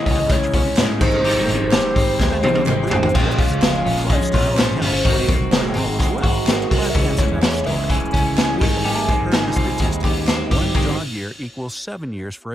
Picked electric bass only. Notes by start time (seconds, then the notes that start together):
0.06 C#2
0.78 G#2
1.01 G#1
1.48 G#1
1.96 G#1
2.19 D#2
2.44 C2
2.67 G#1
2.91 G#1
3.15 A#1
3.50 C#2
3.86 A#1
4.34 A#1
4.82 G1
5.05 G#1
5.41 C2
5.76 G#1
6.24 G#1
6.72 C2
6.95 C#2
7.31 E2
7.67 C#2
8.14 C#2
8.62 G#1
9.21 G#1
9.57 C2
9.80 D#2
10.04 D#2
10.51 G1
10.75 G#1